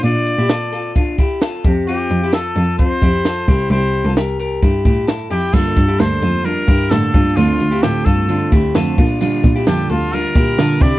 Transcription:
<<
  \new Staff \with { instrumentName = "Trumpet" } { \time 4/4 \key bes \lydian \tempo 4 = 131 d''2 r2 | g'4 a'4 c''2 | c''4 r2 r8 g'8 | a'4 c''4 bes'4 a'4 |
f'4 g'8 a'4 r4. | r4 g'8 f'8 bes'4. d''8 | }
  \new Staff \with { instrumentName = "Clean electric guitar" } { \time 4/4 \key bes \lydian <d' f'>8. <e' g'>16 <f' a'>8 <f' a'>8 <d' f'>8 <e' g'>8 <f' a'>8 <c' g'>8 | <c' f'>8. <e' g'>16 <f' a'>8 <f' a'>8 <c' f'>8 <e' g'>8 <f' a'>8 <e' g'>8 | <e' g'>8. <f' a'>16 <g' bes'>8 <g' bes'>8 <e' g'>8 <e' g'>8 <e' a'>8 <e' g'>8 | <d' f'>8. <e' g'>16 <d' a'>8 <f' a'>8 <d' f'>8 <e' g'>8 <d' a'>8 <d' f'>8 |
<d' f'>8. <e' g'>16 <f' a'>8 <f' a'>8 <d' f'>8 <e' g'>8 <f' a'>8 <d' f'>8 | <d' f'>8. <e' g'>16 <f' a'>8 <f' a'>8 <d' f'>8 <e' g'>8 <f' a'>8 <e' g'>8 | }
  \new Staff \with { instrumentName = "Steel-string acoustic guitar" } { \time 4/4 \key bes \lydian r1 | r1 | r1 | <g, d g bes d' a'>8 <g bes d' a'>8 <g, d g bes d' a'>8 <g bes d' a'>8 <g bes d'>4 <g, d g bes d' a'>8 <g bes d' a'>8 |
<d a c' f'>8 <a c' f'>8 <d a c' f'>8 <a c' f'>8 <d a c' f'>4 <d a c' f'>8 <g d' f'>8 | <bes, d g d' f'>8 <g d' f'>8 <bes, d g d' f'>8 <g d' f'>8 <d g d' f'>4 <bes, d g d' f'>8 <g d' e'>8 | }
  \new Staff \with { instrumentName = "Cello" } { \clef bass \time 4/4 \key bes \lydian bes,8 r16 bes,2~ bes,8. f,8~ | f,8 f,4 f,8. r16 f,4 c,8 | c,8 r16 c,4~ c,16 g,8 a,4 f,8 | g,8 g,8 d,8 f,8. r16 g,8 a,8 g,8 |
d,8 d,8 a,8 g,8. r16 d,8 f,8 bes,8~ | bes,8 bes,8 f,8 d,8. r16 bes,8 d8 c8 | }
  \new DrumStaff \with { instrumentName = "Drums" } \drummode { \time 4/4 hh8 hh8 <hh sn>8 hh8 <hh bd>8 <hh bd>8 <hh sn>8 <hh bd>8 | hh8 hh8 <hh sn>8 hh8 <hh bd>8 <hh bd>8 <hh sn>8 <hho bd>8 | hh8 hh8 <hh sn>8 hh8 <hh bd>8 <hh bd>8 <hh sn>8 hh8 | <cymc bd>8 <hh bd>8 <hh sn>8 hh8 hh8 <hh bd>8 <hh sn>8 <hho bd>8 |
hh8 hh8 <hh sn>8 <hh bd>8 hh8 <hh bd>8 <hh sn>8 <hho bd>8 | hh8 <hh bd>8 <hh sn>8 hh8 hh8 <hh bd>8 <hh sn>8 <hho bd>8 | }
>>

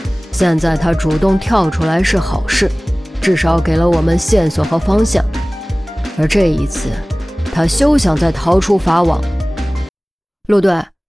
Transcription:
<<
  \new Staff \with { instrumentName = "Synth pluck" } { \time 4/4 \key ees \major \tempo 4 = 170 r4 ees''4 f''8 ees''4 g''8 | aes''8 g''8 f''4 ees''4. r8 | r4 ees''4 f''8 ees''4 g''8 | aes''4 f''8 ees''8 d''4 bes''8 g''8~ |
g''8 f''4. ees''8 d''4 r8 | ees''8 c''4 r2 r8 | r4 ees''4 f''8 ees''8 g''8 c'''8 | }
  \new Staff \with { instrumentName = "Grand piano" } { \time 4/4 \key ees \major <g d' ees' bes'>4.~ <g d' ees' bes'>16 <g d' ees' bes'>4 <g d' ees' g'>4~ <g d' ees' g'>16 | <aes c' g' bes'>4.~ <aes c' g' bes'>16 <aes c' g' bes'>4 <aes c' g' bes'>4~ <aes c' g' bes'>16 | <ees c' d' bes'>4.~ <ees c' d' bes'>16 <ees c' d' bes'>4 <ees c' d' g'>4~ <ees c' d' g'>16 | <aes c' d' bes'>4.~ <aes c' d' bes'>16 <aes c' d' bes'>4 <aes c' d' aes'>4~ <aes c' d' aes'>16 |
<g d' ees' bes'>4.~ <g d' ees' bes'>16 <g d' ees' bes'>4 <g d' ees' g'>4~ <g d' ees' g'>16 | <aes c' g' bes'>4.~ <aes c' g' bes'>16 <aes c' g' bes'>4 <aes c' g' bes'>4~ <aes c' g' bes'>16 | <ees c' d' bes'>4.~ <ees c' d' bes'>16 <ees c' d' bes'>4 <ees c' d' g'>4~ <ees c' d' g'>16 | }
  \new Staff \with { instrumentName = "Sub bass" } { \clef bass \time 4/4 \key ees \major ees,,16 r8 bes,,16 r8 ees,,8. ees,,16 r8 ees,,8. r16 | aes,,16 r8 ees,16 r8 aes,,8. aes,,16 r8 aes,,8. r16 | c,16 r8 g,,16 r8 c,8. c,16 r8 c,8. r16 | bes,,16 r8 f,16 r8 bes,,8. bes,,8. bes,,16 r8. |
ees,,16 r8 bes,,16 r8 ees,,8. ees,,16 r8 ees,,8. r16 | aes,,16 r8 ees,16 r8 aes,,8. aes,,16 r8 aes,,8. r16 | c,16 r8 g,,16 r8 c,8. c,16 r8 c,8. r16 | }
  \new DrumStaff \with { instrumentName = "Drums" } \drummode { \time 4/4 <cymc hh bd cymr>8 <hh cymr>16 sn16 <hh cymr sn>16 hh16 <hh cymr sn>16 hh16 <hh cymr>8 <hh bd cymr>8 <hh cymr sn>16 sn16 <hho cymr sn>16 sn16 | <hh bd cymr>16 <hh sn>16 <hh cymr>16 sn16 <hh cymr sn>16 <hh sn>16 <hh cymr>16 <hh sn>16 <hh cymr>8 <hh bd cymr>8 <hh hho sn>16 <bd sn>16 <hho cymr>16 <hh sn>16 | <hh bd cymr>8 <hh cymr>16 sn16 <hh cymr sn>16 hh16 <hh cymr sn>16 hh16 <hh cymr>8 <hh bd cymr>8 <hh cymr sn>16 sn16 <hho cymr sn>16 sn16 | <hh bd cymr>16 <hh sn>16 <hh cymr>16 sn16 <hh cymr sn>16 <hh sn>16 <hh cymr>16 <hh sn>16 <hh cymr>8 <hh bd cymr>8 <hh hho sn>16 <bd sn>16 <hho cymr>16 <hh sn>16 |
<hh bd cymr>8 <hh cymr>16 sn16 <hh cymr sn>16 hh16 <hh cymr>16 hh16 <hh cymr>8 <hh bd cymr>8 <hh cymr sn>16 sn16 <hho cymr sn>16 sn16 | <hh bd cymr>16 <hh sn>16 <hh cymr>16 sn16 <hh cymr sn>16 <hh sn>16 <hh cymr sn>16 <hh sn>16 <hh cymr>8 <hh bd cymr>8 <hh hho sn>16 <bd sn>16 <hho cymr>16 <hh sn>16 | <hh bd cymr>8 <hh cymr>16 sn16 <hh cymr sn>16 hh16 <hh cymr sn>16 hh16 <hh cymr sn>8 <hh bd cymr>8 <hh cymr sn>16 sn16 <hho sn>16 sn16 | }
>>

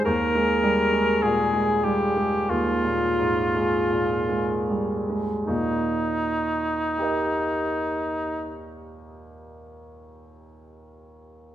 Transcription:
<<
  \new Staff \with { instrumentName = "Cor anglais" } { \time 4/4 \key ees \major \tempo 4 = 40 bes'4 aes'8 g'8 f'4. r8 | ees'1 | }
  \new Staff \with { instrumentName = "Grand piano" } { \time 4/4 \key ees \major r1 | r4 <g' bes' ees''>2. | }
  \new Staff \with { instrumentName = "Grand piano" } { \clef bass \time 4/4 \key ees \major ees,16 aes16 g16 aes16 bes,16 aes16 g16 aes16 ees,16 bes,16 aes,16 aes16 bes,16 aes16 g16 aes16 | <ees, bes,>1 | }
>>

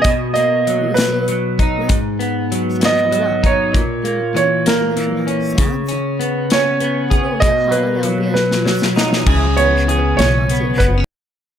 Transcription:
<<
  \new Staff \with { instrumentName = "Grand piano" } { \time 6/8 \key cis \dorian \tempo 4. = 65 dis''8 dis''4 b'4 r8 | r4. dis''4 cis''8~ | cis''4 cis''8 ais'4 r8 | r4. cis''4. |
dis''8 b'4 b'4 r8 | r8 cis''4 cis''4 b'8 | }
  \new Staff \with { instrumentName = "Clean electric guitar" } { \time 6/8 \key cis \dorian b,8 ais8 fis4 fis8 dis'8 | gis,8 b8 fis8 b8 fis8 dis'8 | ais,8 ais8 e8 ais8 e8 cis'8 | cis8 cis'8 b8 cis'8 b8 gis'8 |
b,8 ais8 fis4 fis8 dis'8 | <cis gis'>8 b8 gis'8 cis'8 b8 b16 cis'16 | }
  \new Staff \with { instrumentName = "Upright bass" } { \clef bass \time 6/8 \key cis \dorian r2. | r2. | r2. | r2. |
r2. | cis,4. b,,4 fis,,8 | }
  \new DrumStaff \with { instrumentName = "Drums" } \drummode { \time 6/8 <hh bd>8 hh8 hh8 <hh sn>8 hh8 <hh bd>8 | <hh bd>8 hh8 hh8 <hh sn>8 hh8 <hh bd>8 | <hh bd>8 hh8 hh8 <hh sn>8 hh8 hh8 | <hh bd>8 hh8 hh8 <hh sn>8 hh8 <hh bd>8 |
<hh bd>8 hh8 hh8 sn16 sn16 sn16 sn16 sn16 sn16 | <cymc bd>8 hh8 hh8 <hh sn>8 hh8 <hh bd>8 | }
>>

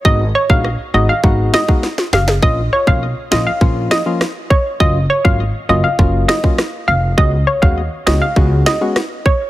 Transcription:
<<
  \new Staff \with { instrumentName = "Synth pluck" } { \time 4/4 \key bes \phrygian \tempo 4 = 101 ees''16 r16 des''16 f''16 r8 ees''16 f''16 r8 ees''16 r8. f''16 r16 | ees''16 r16 des''16 f''16 r8 ees''16 f''16 r8 ees''16 r8. des''16 r16 | ees''16 r16 des''16 f''16 r8 ees''16 f''16 r8 ees''16 r8. f''16 r16 | ees''16 r16 des''16 f''16 r8 ees''16 f''16 r8 ees''16 r8. des''16 r16 | }
  \new Staff \with { instrumentName = "Synth stab" } { \time 4/4 \key bes \phrygian <aes ces' ees' ges'>16 r8 <aes ces' ees' ges'>16 r8 <aes ces' ees' ges'>16 r16 <aes ces' ees' ges'>8. <aes ces' ees' ges'>16 r4 | <f bes des' f'>16 r8 <f bes des' f'>16 r8 <f bes des' f'>16 r16 <f bes des' f'>8. <f bes des' f'>16 r4 | <ges bes des' f'>16 r8 <ges bes des' f'>16 r8 <ges bes des' f'>16 r16 <ges bes des' f'>8. <ges bes des' f'>16 r4 | <aes ces' des' ges'>16 r8 <aes ces' des' ges'>16 r8 <aes ces' des' ges'>16 r16 <aes ces' des' ges'>8. <aes ces' des' ges'>16 r4 | }
  \new Staff \with { instrumentName = "Upright bass" } { \clef bass \time 4/4 \key bes \phrygian aes,,8 r16 bes,,8 r16 aes,,16 r16 aes,,8 r4 ges,,8 | bes,,8 r16 ces,8 r16 bes,,16 r16 bes,,8 r4. | ges,,8 r16 aes,,8 r16 ges,,16 r16 ges,,8 r4 f,,8 | des,8 r16 ees,8 r16 des,16 r16 des,8 r4. | }
  \new DrumStaff \with { instrumentName = "Drums" } \drummode { \time 4/4 bd8. bd16 ss4 bd8 sn16 bd16 sn16 sn16 sn16 sn16 | bd8. bd16 r8 sn8 bd8 sn8 <ss sn>8 bd8 | bd8. bd16 r4 bd8 sn16 bd16 <ss sn>4 | bd8. bd16 r8 sn8 bd8 sn8 <ss sn>8 bd8 | }
>>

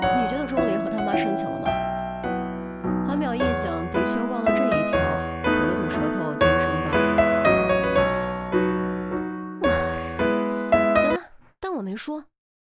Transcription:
<<
  \new Staff \with { instrumentName = "Grand piano" } { \time 3/4 \key e \major \tempo 4 = 113 <cis'' fis''>4 <cis'' e''>8. fis''16 <e'' g''>4 | <e'' g''>4 <b' fis''>4 r4 | cis''4 b'4 e''8 dis''8 | cis''4 b'4. r8 |
cis''4 b'8 e''8 dis''8 cis''16 b'16 | cis''4 b'4. r8 | cis''4 b'4 e''8 dis''16 b'16 | }
  \new Staff \with { instrumentName = "Grand piano" } { \time 3/4 \key e \major ais,,4 <e cis' e'>4 <e cis' e'>4 | b,,4 <fis b e'>4 <b,, fis b dis'>4 | e,4 <gis b e'>4 <gis b e'>4 | e,4 <a b dis'>4 <a b dis'>4 |
e,4 <gis b e'>4 <a,, fis cis' fis'>4 | b,,4 <fis dis' fis'>4 <fis dis' fis'>4 | e,4 <gis b e'>4 <gis b e'>4 | }
>>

